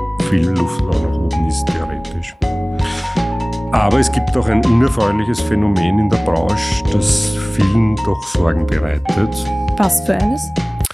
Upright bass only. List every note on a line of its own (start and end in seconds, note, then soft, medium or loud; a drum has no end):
0.00 0.16 G#1 loud
0.20 0.90 A#1 medium
0.93 1.64 C#2 loud
1.68 2.25 F1 medium
2.29 muted upright bass stroke soft
2.42 3.13 F#1 loud
3.17 3.87 A#1 medium
3.91 4.61 C#2 medium
4.65 5.35 D#2 medium
5.38 6.09 D#2 loud
6.13 6.87 C#2 medium
6.85 7.56 G#1 loud
7.61 8.18 C2 medium
8.21 muted upright bass stroke soft
8.35 9.05 C#2 loud
9.09 9.66 C2 medium
9.68 muted upright bass stroke soft
9.83 10.53 D#2 medium
10.57 10.86 A#1 medium